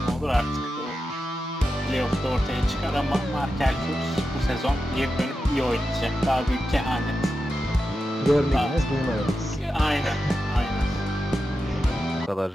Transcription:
0.08 fingered electric bass E1, overdriven electric guitar E2, snare, open hi-hat
0.34 fingered electric bass D2, overdriven electric guitar D3, kick, open hi-hat
0.86 overdriven electric guitar E2
1.10 overdriven electric guitar E3
1.61 fingered electric bass G1, overdriven electric guitar G2 D3 G3 B3 D4 G4, lead electric guitar D5, kick, crash
1.87 crash
2.13 lead electric guitar E5, snare, crash
2.38 kick, crash
2.42 lead electric guitar F#5
2.51 fingered electric bass G1
2.62 lead electric guitar E5, kick, crash
2.76 fingered electric bass G1
2.88 lead electric guitar D5, crash
3.14 fingered electric bass B1, snare, crash
3.40 crash
3.52 fingered electric bass F1
3.65 fingered electric bass E1, overdriven electric guitar E2 B2 E3 G3 E4 G4, lead electric guitar E5, kick, crash
3.77 fingered electric bass E2
3.93 crash
4.14 fingered electric bass E1, lead electric guitar F#5, snare, crash
4.31 fingered electric bass B1
4.40 lead electric guitar G5, kick, crash
4.67 fingered electric bass E1, lead electric guitar F#5, kick, crash
4.93 fingered electric bass E1, lead electric guitar E5, crash
5.19 snare, crash
5.45 fingered electric bass A1, overdriven electric guitar A2 E3 C4 E4 A4, kick, crash
5.71 lead electric guitar E5, crash
5.96 crash
6.23 lead electric guitar F#5, snare, crash
6.47 kick, crash
6.52 lead electric guitar G5
6.60 fingered electric bass A1
6.73 lead electric guitar A5, kick, crash
6.85 fingered electric bass A1
6.98 crash
7.23 fingered electric bass D2, snare, crash
7.50 overdriven electric guitar A2 E3 C4 E4 A4, lead electric guitar C6, crash
7.63 fingered electric bass A1
7.74 kick, crash
7.79 lead electric guitar E5
7.89 fingered electric bass A2
8.01 crash
8.26 fingered electric bass A1, snare, crash
8.39 fingered electric bass E2
8.52 kick, crash
8.56 lead electric guitar G5
8.77 fingered electric bass A1, lead electric guitar A5, kick, crash
9.04 fingered electric bass B1, crash
9.17 snare
9.28 fingered electric bass A1, snare, crash
9.54 fingered electric bass G1, crash
9.79 fingered electric bass G1, overdriven electric guitar G2 D3 G3 B3 D4 G4, lead electric guitar G5, kick, crash
10.05 crash
10.14 lead electric guitar B5
10.30 lead electric guitar A5, snare, crash
10.56 lead electric guitar G5, kick, crash
10.70 fingered electric bass G1
10.81 kick, crash
10.95 fingered electric bass G1
11.06 crash
11.32 fingered electric bass B1, snare, crash
11.59 crash
11.71 fingered electric bass G1
11.83 fingered electric bass E1, overdriven electric guitar E2 B2 E3 G3 B3 E4, lead electric guitar G5, kick, crash
11.96 fingered electric bass E2
12.10 crash
12.21 lead electric guitar B5

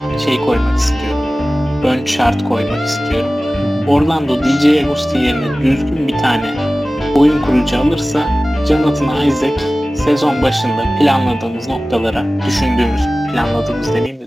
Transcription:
Already playing: harmonica C5
0.09 upright bass A1, clean electric guitar D3 A3
0.25 harmonica C5
0.37 clean electric guitar D3 A3, harmonica A4
0.53 upright bass B1, clean electric guitar D3 B3, harmonica F4
0.80 clean electric guitar D3 A3, harmonica C4
0.95 upright bass C2, clean electric guitar D3 A3
1.12 harmonica D4
1.23 clean electric guitar D3 A3, muted upright bass stroke
1.38 upright bass D2, clean electric guitar D3 B3
1.66 clean electric guitar D3 A3
1.81 upright bass F#2, clean electric guitar D3 A3
2.09 clean electric guitar D3 A3
2.24 upright bass G2, clean electric guitar D3 B3
2.52 clean electric guitar D3 A3, harmonica D5
2.67 upright bass A2, clean electric guitar D3 A3, harmonica F5
2.95 clean electric guitar D3 A3
3.10 upright bass F#2, clean electric guitar D3 B3, harmonica D5
3.38 clean electric guitar D3 A3, harmonica D5
3.53 clean electric guitar G2 D3, upright bass G2
3.82 clean electric guitar G2 D3
3.97 upright bass E2, clean electric guitar G2 E3
4.24 clean electric guitar G2 D3, harmonica D5
4.39 upright bass F2, clean electric guitar G2 D3, harmonica F5
4.67 clean electric guitar G2 D3
4.83 upright bass E2, clean electric guitar G2 E3, harmonica D5
5.10 clean electric guitar G2 D3
5.15 harmonica F#5
5.26 upright bass D2, clean electric guitar D3 A3
5.53 clean electric guitar D3 A3
5.69 upright bass C2, clean electric guitar D3 B3
5.96 clean electric guitar D3 A3, muted upright bass stroke
6.12 upright bass A1, clean electric guitar D3 A3, harmonica A5
6.39 clean electric guitar D3 A3, harmonica F5, muted upright bass stroke
6.54 upright bass G1, clean electric guitar D3 B3, harmonica G4 B4 D5
6.82 clean electric guitar D3 A3, harmonica C5
6.97 upright bass F#1, clean electric guitar D3 A3, harmonica E4 F#4 A4
7.25 clean electric guitar D3 A3, harmonica F4
7.41 upright bass G1, clean electric guitar D3 B3, harmonica G3 B3 D4
7.68 clean electric guitar D3 A3, harmonica D4
7.83 upright bass A1, clean electric guitar D3 A3
8.11 clean electric guitar D3 A3
8.15 harmonica E5 F#5 A5
8.27 upright bass C2, clean electric guitar D3 B3
8.44 harmonica F5
8.54 clean electric guitar D3 A3, harmonica D5
8.69 upright bass D2, clean electric guitar D3 A3, harmonica F5
8.84 harmonica D5
8.97 clean electric guitar D3 A3, harmonica C5
9.12 upright bass E2, clean electric guitar D3 B3, harmonica A4
9.29 harmonica C5
9.40 clean electric guitar D3 A3, harmonica A4, muted upright bass stroke
9.55 upright bass F#2, clean electric guitar D3 A3, harmonica E4 F#4 A4
9.83 clean electric guitar D3 A3
9.98 upright bass B2, clean electric guitar D3 B3, harmonica C5
10.25 clean electric guitar D3 A3
10.30 harmonica F5
10.41 upright bass A2, clean electric guitar A2 E3
10.45 harmonica G5
10.59 harmonica A5
10.68 clean electric guitar A2 E3
10.84 upright bass G2, clean electric guitar A2 F#3
11.11 clean electric guitar A2 E3
11.27 upright bass F#2, clean electric guitar A2 E3
11.54 clean electric guitar A2 E3
11.69 upright bass E2, clean electric guitar A2 F#3
11.96 clean electric guitar A2 E3
12.12 clean electric guitar G2 D3, upright bass G2
12.39 clean electric guitar G2 D3, harmonica F#5 G#5 B5
12.55 upright bass C2, clean electric guitar G2 E3, harmonica A5
12.82 clean electric guitar G2 D3, harmonica G#5
12.98 upright bass D2, clean electric guitar G2 D3, harmonica G5
13.25 clean electric guitar G2 D3, harmonica E5
13.41 upright bass G1, clean electric guitar G2 E3, harmonica G4 B4 D5
13.67 clean electric guitar G2 D3
13.73 harmonica B4
13.84 upright bass A1, clean electric guitar D3 A3, harmonica A4

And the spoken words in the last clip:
şey koymak istiyorum. Ön şart koymak istiyorum. Hı hı. Orlando DJ Agusti yerine düzgün bir tane oyun kurucu alırsa Jonathan Isaac sezon başında planladığımız noktalara düşündüğümüz planladığımız demeyeyim